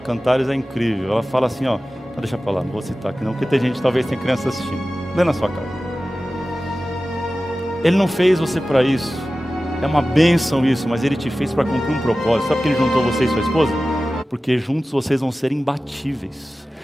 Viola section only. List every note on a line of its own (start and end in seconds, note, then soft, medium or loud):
0.00 3.12 C#5 medium
3.75 4.28 A#3 medium
3.75 4.83 C#4 medium
4.31 4.87 G#3 medium
4.87 7.01 A#3 medium
4.87 5.41 C#4 medium
5.41 7.03 D#4 medium
7.03 8.07 A#3 medium
7.03 7.56 C#4 medium
7.56 8.09 D#4 medium
8.08 9.11 C#4 medium
8.08 9.10 E4 medium
9.12 10.11 C#4 medium
9.12 9.62 E4 medium
9.63 10.13 D#4 medium
10.13 10.61 A#3 medium
10.13 12.11 C#4 medium
10.63 11.12 A#3 medium
11.13 11.64 G#3 medium
11.64 12.15 F#3 medium
12.15 14.09 G3 medium
12.15 12.64 C4 medium
12.65 13.13 A#3 loud
13.13 14.24 D#4 medium
14.13 14.24 C4 medium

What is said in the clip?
Cantares é incrível. Ela fala assim, ó. Deixa para lá, não vou citar aqui não, porque tem gente, talvez tem criança assistindo. Lê na sua casa. Ele não fez você para isso. É uma bênção isso, mas Ele te fez para cumprir um propósito. Sabe por que Ele juntou você e sua esposa? Porque juntos vocês vão ser imbatíveis.